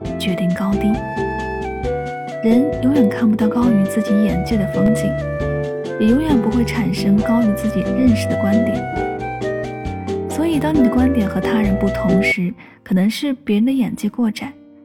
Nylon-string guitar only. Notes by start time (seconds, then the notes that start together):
Already playing: A3 E4 G4
0.05 F3
0.72 A3 E4 G4
0.94 C3
1.17 A3 E4 G4
1.83 D3 C4 F#4 B4
2.50 C4 F#4 B4
2.73 A2
2.95 C4 F#4 B4
3.40 D4 E4 B4
3.62 G3
4.06 D4 E4 B4
4.50 D3
4.74 D4 E4 B4
5.40 D3 C4 F4 A4
5.85 C4 F4 A4
6.29 G3 B3 F4 G#4
6.96 G3 B3 E4
7.18 C3
7.85 G3 B3 E4
8.07 G2
8.51 G3 B3 E4
8.96 B2 A3 D#4 G4
9.40 A3 D#4 G4
9.85 F#2
10.07 A3 D#4 G4
10.74 E3 B3 D4 G4
11.42 B3 D4 G4
11.63 B2
12.08 B3 D4 G4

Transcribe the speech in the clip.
决定高低。人永远看不到高于自己眼界的风景，也永远不会产生高于自己认识的观点。所以，当你的观点和他人不同时，可能是别人的眼界过窄，